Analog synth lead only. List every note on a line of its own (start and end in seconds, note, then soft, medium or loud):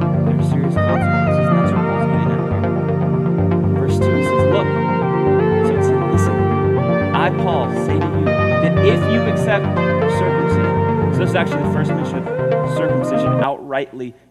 0.77 0.97 D#5 loud
0.95 1.03 G5 medium
1.02 1.28 F5 loud
1.27 1.53 D#5 loud
1.52 1.76 D5 loud
1.76 2.47 A#4 medium
4.01 4.53 C5 loud
4.51 5.03 A#4 medium
5.02 5.41 G4 loud
5.39 5.78 A4 loud
5.77 6.78 G4 loud
6.77 7.27 D5 loud
8.26 8.73 D#5 loud
8.76 9.00 D5 loud
9.02 9.48 D5 loud
9.76 10.00 C5 loud
10.01 10.95 A#4 loud
10.95 11.47 A4 loud
12.27 13.03 C5 loud
13.02 13.44 D#5 loud